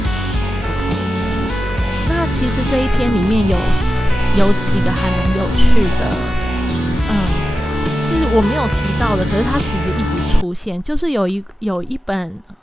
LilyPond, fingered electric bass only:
\new Staff \with { instrumentName = "Fingered electric bass" } { \clef bass \time 6/8 \key b \dorian \tempo 4. = 69 fis,,8 fis,,8 fis,,8 fis,8 e,,8 fis,,8 | fis,,8 cis,8 fis,,4 fis,,8 a,,8 | b,,8 b,,8 b,,8 b,8 a,,8 b,,8 | b,,8 fis,,8 b,,4 b,,8 e,8 |
d,8 d,8 d,8 d8 b,,8 d,8 | d,8 a,,8 d,4 d,8 d,8 | }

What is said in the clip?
OK。那其实这一篇里面有有几个还蛮有趣的，呃，是我没有提到的，可是它其实一直出现，就是有一有一本